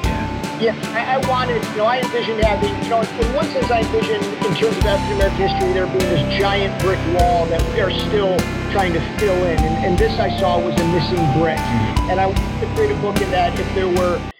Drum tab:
CC |------------------------|------------------------|x-----------------------|------------------------|
RD |x---x---x---x---x---x---|------------------------|----x---x---x---x---x---|x---x---x---x---x---x---|
SD |o---o---o---o---o---o---|o-o-o-o-o-o-o-o-o-o-oooo|------------o-----------|------------o-----------|
BD |o-----------------------|o-------o---------------|o---o-------------------|o---o-------------------|

CC |------------------------|------------------------|
RD |x---x---x---x---x---x---|x---x---x---x---x---x---|
SD |------------o-----------|------------o-----------|
BD |o---o-------------------|o---o-------------------|